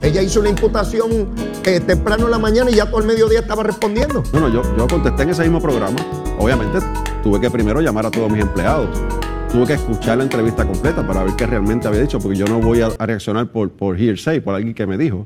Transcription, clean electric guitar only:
X:1
M:4/4
L:1/8
Q:"Swing 16ths" 1/4=111
K:Bmix
V:1 name="Clean electric guitar"
z8 | z6 z c | B2 G F3 F2 | B A4 z2 B |
^A2 G F3 F2 | ^A G4 z3 |]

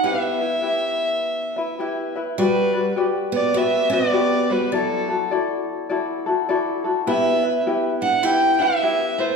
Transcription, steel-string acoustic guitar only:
X:1
M:4/4
L:1/8
Q:"Swing" 1/4=102
K:Em
V:1 name="Steel-string acoustic guitar"
B,6- B, z | [K:G] G,2 z B, B, B,2 G, | F,2 z6 | B,2 z D E B,2 A, |]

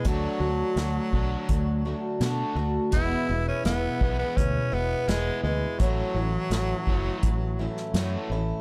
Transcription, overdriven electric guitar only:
X:1
M:4/4
L:1/8
Q:1/4=84
K:Emix
V:1 name="Overdriven electric guitar" clef=bass
[D,A,D] [D,A,] [D,A,] [D,A,D] [D,A,] [D,A,] [D,A,D] [D,A,] | [E,,B,,E,] [E,,B,,] [E,,B,,] [E,,B,,E,] [E,,B,,] [E,,B,,] [E,,B,,E,] [E,,B,,] | [A,,E,A,] [A,,E,] [A,,E,] [A,,E,A,] [A,,E,] [A,,E,] [A,,E,A,] [A,,E,] |]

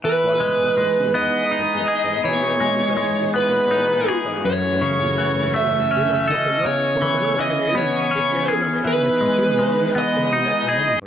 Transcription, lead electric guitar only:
X:1
M:6/8
L:1/8
Q:3/8=54
K:E
V:1 name="Lead electric guitar"
B3 d3 | c3 B2 z | c3 e2 d | c2 d c2 z |
B3 d3 |]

